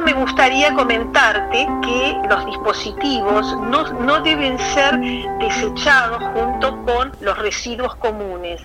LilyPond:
<<
  \new Staff \with { instrumentName = "Harp" } { \time 5/8 \key a \minor \tempo 4 = 93 c'8 g'8 c'4 g'8 | c'8 g'8 c'4 g'8 | c'8 f'8 c'4 g'8 | b8 g'8 b4 g'8 |
a8 r2 | }
  \new Staff \with { instrumentName = "Bass clarinet" } { \clef bass \time 5/8 \key a \minor a,2~ a,8~ | a,2~ a,8 | d2~ d8 | e2~ e8 |
a,8 r2 | }
>>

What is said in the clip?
me gustaría comentarte que los dispositivos no, no deben ser desechados junto con los residuos comunes.